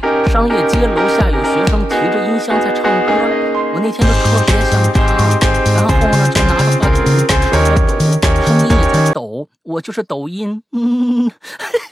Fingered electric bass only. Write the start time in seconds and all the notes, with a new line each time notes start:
4.02 G#1
4.25 G#2
4.48 G#1
4.72 G#2
4.95 G#1
5.19 G#2
5.42 G#1
5.66 G#2
5.89 C#2
6.13 C#3
6.36 C#2
6.59 C#3
6.83 C#2
7.06 C#3
7.30 C#2
7.53 D#2
8.00 D#3
8.23 D#2
8.47 D#3
8.70 D#2
8.94 D#3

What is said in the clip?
商业街楼下有学生提着音箱在唱歌，我那天就特别想唱，然后呢就拿着话筒，手在抖，声音也在抖，我就是抖音，嗯，